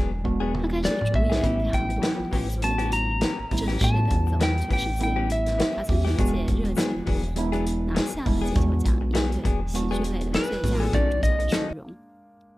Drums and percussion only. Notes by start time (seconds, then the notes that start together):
0.25 kick
0.55 mid tom
0.85 snare
1.01 mid tom
1.14 kick
1.32 snare
1.44 kick, closed hi-hat
1.73 kick, closed hi-hat
1.90 closed hi-hat
2.03 snare, closed hi-hat
2.33 kick, open hi-hat
2.50 closed hi-hat
2.62 closed hi-hat
2.79 closed hi-hat
2.92 closed hi-hat
3.21 snare, closed hi-hat
3.51 kick, open hi-hat
3.68 snare
3.81 kick, closed hi-hat
4.11 kick, closed hi-hat
4.41 snare, closed hi-hat
4.58 closed hi-hat
4.71 kick, open hi-hat
5.01 closed hi-hat
5.30 closed hi-hat
5.46 snare, closed hi-hat
5.60 snare, closed hi-hat
5.89 kick, open hi-hat
6.06 snare
6.19 kick, closed hi-hat
6.48 kick, closed hi-hat
6.65 closed hi-hat
6.78 snare, closed hi-hat
7.07 kick, open hi-hat
7.23 closed hi-hat
7.36 closed hi-hat
7.53 closed hi-hat
7.67 closed hi-hat
7.96 snare, closed hi-hat
8.26 kick, open hi-hat
8.56 kick, closed hi-hat
8.86 kick, closed hi-hat
9.15 snare, closed hi-hat
9.32 closed hi-hat
9.45 kick, closed hi-hat
9.75 closed hi-hat
10.04 closed hi-hat
10.21 closed hi-hat
10.34 snare, closed hi-hat
10.51 snare
10.64 kick, snare, open hi-hat
10.93 kick, closed hi-hat
11.23 kick, closed hi-hat
11.40 closed hi-hat
11.52 snare, closed hi-hat